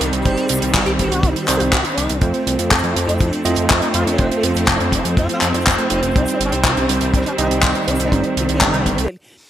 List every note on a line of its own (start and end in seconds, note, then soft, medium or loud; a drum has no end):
0.00 0.12 C2 medium
0.00 2.18 D#3 medium
0.00 0.22 G3 loud
0.00 2.18 G3 medium
0.00 0.22 C4 medium
0.00 2.18 C4 medium
0.00 0.22 D#4 medium
0.00 0.22 D#5 loud
0.00 closed hi-hat loud
0.13 0.24 C2 medium
0.13 closed hi-hat medium
0.25 0.36 G1 loud
0.25 1.45 G3 medium
0.25 1.45 C4 medium
0.25 1.45 D#4 medium
0.25 1.45 C5 loud
0.25 kick loud
0.25 closed hi-hat medium
0.37 closed hi-hat soft
0.49 0.61 C2 medium
0.49 closed hi-hat loud
0.62 0.73 C2 medium
0.62 closed hi-hat medium
0.74 0.85 G1 loud
0.74 kick loud
0.74 clap loud
0.74 closed hi-hat medium
0.86 0.98 C2 medium
0.86 closed hi-hat soft
0.99 1.10 G1 loud
0.99 kick medium
0.99 closed hi-hat loud
1.11 1.22 C2 medium
1.11 closed hi-hat medium
1.23 1.34 C2 loud
1.23 kick loud
1.23 closed hi-hat medium
1.36 closed hi-hat soft
1.48 1.59 C2 loud
1.48 1.75 G3 medium
1.48 1.75 C4 medium
1.48 1.75 D#4 medium
1.48 1.75 C5 loud
1.48 clap medium
1.48 closed hi-hat loud
1.60 1.72 C2 medium
1.60 closed hi-hat medium
1.72 1.84 C2 loud
1.72 kick loud
1.72 clap loud
1.72 closed hi-hat medium
1.85 closed hi-hat soft
1.97 2.08 C2 loud
1.97 closed hi-hat loud
2.09 2.21 C2 medium
2.09 closed hi-hat medium
2.21 2.33 F2 loud
2.21 6.12 F3 medium
2.21 3.42 A3 medium
2.21 6.12 A3 medium
2.21 9.08 C4 medium
2.21 3.42 C4 medium
2.21 3.42 F4 medium
2.21 3.42 C5 loud
2.21 kick loud
2.21 closed hi-hat medium
2.34 closed hi-hat soft
2.47 2.58 C2 medium
2.47 closed hi-hat medium
2.59 2.70 F2 medium
2.59 closed hi-hat medium
2.71 2.82 F2 loud
2.71 kick loud
2.71 clap loud
2.71 closed hi-hat medium
2.84 2.94 F2 medium
2.84 closed hi-hat soft
2.96 3.07 F2 loud
2.96 closed hi-hat medium
3.08 3.19 F2 medium
3.08 closed hi-hat medium
3.20 3.31 F2 loud
3.20 kick loud
3.20 closed hi-hat medium
3.33 closed hi-hat soft
3.45 3.56 F2 medium
3.45 4.16 A3 loud
3.45 4.16 C4 medium
3.45 4.16 F4 medium
3.45 4.16 D#5 loud
3.45 closed hi-hat loud
3.56 3.68 F2 medium
3.56 closed hi-hat medium
3.70 3.81 F2 loud
3.70 kick loud
3.70 clap loud
3.70 closed hi-hat medium
3.82 closed hi-hat soft
3.94 4.05 F2 medium
3.94 closed hi-hat loud
4.07 4.17 F2 medium
4.07 closed hi-hat medium
4.18 4.30 F1 loud
4.18 5.39 A3 medium
4.18 5.39 C4 medium
4.18 5.39 F4 medium
4.18 5.39 C5 loud
4.18 kick loud
4.18 closed hi-hat medium
4.31 closed hi-hat soft
4.43 4.54 F2 medium
4.43 closed hi-hat loud
4.56 4.67 F2 medium
4.56 closed hi-hat medium
4.67 4.79 F1 loud
4.67 kick loud
4.67 clap loud
4.67 closed hi-hat medium
4.80 4.91 F2 medium
4.80 closed hi-hat soft
4.92 5.03 F1 medium
4.92 kick medium
4.92 closed hi-hat loud
5.05 5.16 F2 medium
5.05 closed hi-hat medium
5.17 5.28 F2 loud
5.17 kick loud
5.17 closed hi-hat medium
5.29 closed hi-hat soft
5.41 5.53 F2 medium
5.41 clap medium
5.41 closed hi-hat loud
5.54 5.65 F2 medium
5.54 closed hi-hat medium
5.66 5.78 F1 loud
5.66 kick loud
5.66 clap loud
5.66 closed hi-hat medium
5.78 5.88 A3 medium
5.78 5.88 C4 medium
5.78 5.88 F4 medium
5.78 5.88 C5 medium
5.78 closed hi-hat soft
5.90 6.02 F1 loud
5.90 6.13 A3 medium
5.90 6.13 C4 medium
5.90 6.12 F4 medium
5.90 6.12 C5 medium
5.90 closed hi-hat loud
6.03 6.14 F1 medium
6.03 closed hi-hat medium
6.15 6.27 C2 loud
6.15 9.08 D#3 medium
6.15 8.10 G3 medium
6.15 7.35 G3 medium
6.15 7.35 C4 medium
6.15 7.35 D#4 medium
6.15 7.35 C5 loud
6.15 kick loud
6.15 closed hi-hat medium
6.28 closed hi-hat soft
6.40 6.51 G1 medium
6.40 closed hi-hat medium
6.52 6.63 C2 medium
6.52 closed hi-hat medium
6.64 6.75 C2 loud
6.64 kick loud
6.64 clap loud
6.64 closed hi-hat medium
6.77 6.88 C2 medium
6.77 closed hi-hat soft
6.89 7.00 C2 loud
6.89 closed hi-hat loud
7.01 7.12 C2 medium
7.01 closed hi-hat medium
7.14 7.25 C2 loud
7.14 kick loud
7.14 closed hi-hat medium
7.26 closed hi-hat soft
7.38 7.49 C2 loud
7.38 8.09 G3 loud
7.38 8.09 C4 medium
7.38 8.09 D#4 medium
7.38 8.09 D#5 loud
7.38 closed hi-hat loud
7.51 7.62 C2 medium
7.51 closed hi-hat medium
7.63 7.74 C2 loud
7.63 kick loud
7.63 clap loud
7.63 closed hi-hat medium
7.75 closed hi-hat soft
7.88 7.99 C2 loud
7.88 closed hi-hat loud
8.00 8.11 C2 medium
8.00 closed hi-hat medium
8.12 8.23 G1 loud
8.12 9.08 G3 medium
8.12 9.08 A3 medium
8.12 9.08 C4 medium
8.12 9.08 D#4 medium
8.12 9.08 C5 loud
8.12 kick loud
8.12 closed hi-hat medium
8.24 closed hi-hat soft
8.37 8.48 C2 medium
8.37 closed hi-hat medium
8.49 8.60 C2 medium
8.49 closed hi-hat medium
8.61 8.72 G1 loud
8.61 kick loud
8.61 clap loud
8.61 closed hi-hat medium
8.74 8.85 C2 medium
8.74 closed hi-hat soft
8.86 8.97 G1 loud
8.86 kick medium
8.86 closed hi-hat medium
8.98 9.08 C2 medium
8.98 closed hi-hat medium